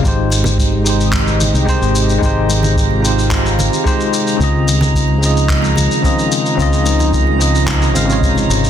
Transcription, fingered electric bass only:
\new Staff \with { instrumentName = "Fingered electric bass" } { \clef bass \time 4/4 \key aes \major \tempo 4 = 110 aes,,2~ aes,,8. c,8 aes,,8. | aes,,2~ aes,,8. r4 r16 | des,2~ des,8. r4 r16 | des,2~ des,8 aes,,4 aes,,8 | }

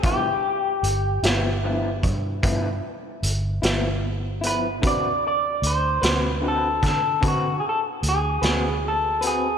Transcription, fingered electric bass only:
\new Staff \with { instrumentName = "Fingered electric bass" } { \clef bass \time 12/8 \key d \mixolydian \tempo 4. = 50 g,,4 g,,8 g,,4 g,8 g,8 r8 g,,8 g,,4. | d,4 d,8 d,4 d8 d8 r8 d,8 d,4. | }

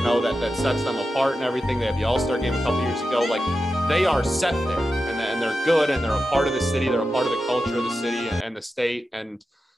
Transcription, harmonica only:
\new Staff \with { instrumentName = "Harmonica" } { \time 4/4 \key bes \mixolydian \tempo 4 = 114 des''16 des''16 bes'2. r8 | \tuplet 3/2 { r4 f''8 des''8 aes'8 ees''8 f''8 des''8 aes'8 ees''8 ees''8. r16 } | r8 c''16 ees''16 f''16 g''2 f''16 ees''8 | d''4 r8 bes'16 des''16 bes'16 des''16 f''16 des''16 f''16 aes''16 f''16 aes''16 | }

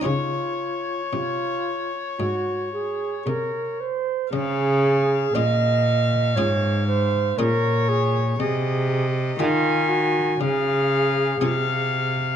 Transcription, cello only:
\new Staff \with { instrumentName = "Cello" } { \clef bass \time 4/4 \key des \major \tempo 4 = 59 des4 c4 aes,4 c4 | des4 bes,4 aes,4 bes,4 | c4 ees4 des4 c4 | }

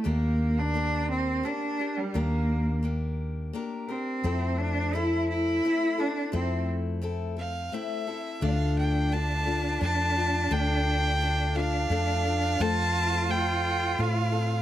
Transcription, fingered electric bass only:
\new Staff \with { instrumentName = "Fingered electric bass" } { \clef bass \time 3/4 \key d \minor \tempo 4 = 86 ees,2 r4 | ees,2 r4 | f,2 r4 | f,2 r4 |
d,2 f,4 | d,2 f,4 | f,2 a,4 | }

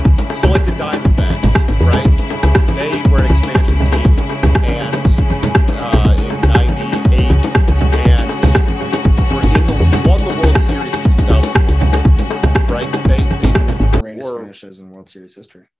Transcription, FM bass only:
\new Staff \with { instrumentName = "FM bass" } { \clef bass \time 4/4 \key cis \minor \tempo 4 = 120 cis,16 r8 cis,16 r4 gis,,16 r8 gis,,16 r16 gis,,16 e,16 r16 | cis,16 r8 cis,16 r4. cis,16 r8 cis,8. | cis,16 r8 cis,16 r4 gis,,16 r4. b,,16 | cis,16 r8 cis,16 r4. cis,16 r8 cis,8. |
cis,16 r8 cis,16 r4 gis,,16 r8 gis,,16 r16 gis,,16 e,16 r16 | cis,16 r8 cis,16 r4. cis,16 r8 cis,8. | cis,16 r8 cis,16 r4 gis,,16 r8 gis,,16 r8 gis,,8 | }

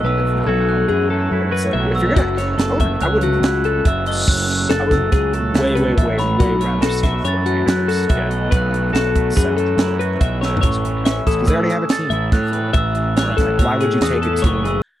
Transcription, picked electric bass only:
\new Staff \with { instrumentName = "Picked electric bass" } { \clef bass \time 5/4 \key a \major \tempo 4 = 142 b,,4 b,,4 fis,4 fis,4 b,,4 | fis,,4 fis,,4 cis,4 cis,4 fis,,4 | fis,,4 fis,,4 cis,4 cis,4 a,,4 | b,,4 b,,4 fis,4 fis,4 b,,4 |
b,,4 b,,4 fis,4 fis,4 b,,4 | a,,4. a,,8 a,8 r4 a,,8 a,4 | a,,4. a,,8 a,4 e,4 fis,,4 | }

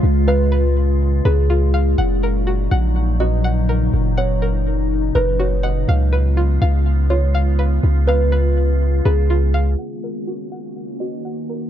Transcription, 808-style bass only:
\new Staff \with { instrumentName = "808-style bass" } { \clef bass \time 4/4 \key fis \major \tempo 4 = 123 cis,2~ cis,8 cis,4. | fis,,4. ais,,2~ ais,,8 | fis,,2~ fis,,8 fis,,4. | cis,4. cis,2~ cis,8 |
cis,2~ cis,8 cis,4. | r1 | }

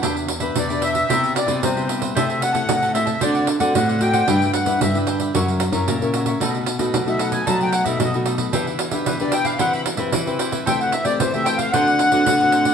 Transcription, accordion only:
\new Staff \with { instrumentName = "Accordion" } { \time 4/4 \key e \minor \tempo 4 = 113 r4 d''8 e''4 d''8 c''8 r8 | e''8 fis''4 e''8 d''8 r8 fis''8 g''8~ | g''8 fis''8 e''8 r2 r8 | r4 r16 e''16 fis''16 gis''16 a''16 g''16 fis''16 e''16 dis''8 r8 |
r4 b'16 d''16 g''16 f''16 fis''16 b''16 r4. | g''16 fis''16 e''16 d''16 c''16 e''16 g''16 f''16 fis''2 | }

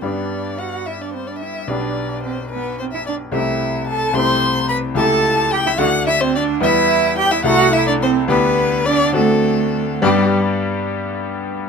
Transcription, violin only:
\new Staff \with { instrumentName = "Violin" } { \time 6/8 \key g \major \tempo 4. = 72 d''4 fis''8 e''16 d''16 c''16 d''16 e''8 | d''4 c''8 b'8 c''16 e''16 d''8 | e''4 a''8 c'''4 b''8 | a''4 g''16 e''16 fis''8 e''16 c''16 d''8 |
e''4 g''16 e''16 fis''8 e''16 d''16 c''8 | b'4 d''8 a'4. | g'8 r2 r8 | }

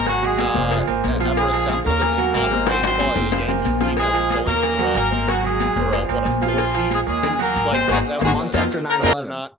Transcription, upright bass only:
\new Staff \with { instrumentName = "Upright bass" } { \clef bass \time 4/4 \key aes \mixolydian \tempo 4 = 184 aes,,4. f,,4 aes,,8 bes,,4~ | bes,,4. ees,4. aes,,4~ | aes,,4. f,,4. bes,,4~ | bes,,4. ees,4. aes,,4~ |
aes,,4. f,,4 aes,,8 bes,,4~ | bes,,4. ees,4. aes,,4 | aes,,8 r8 aes,,8 r8 f,8 r4 f,8 | }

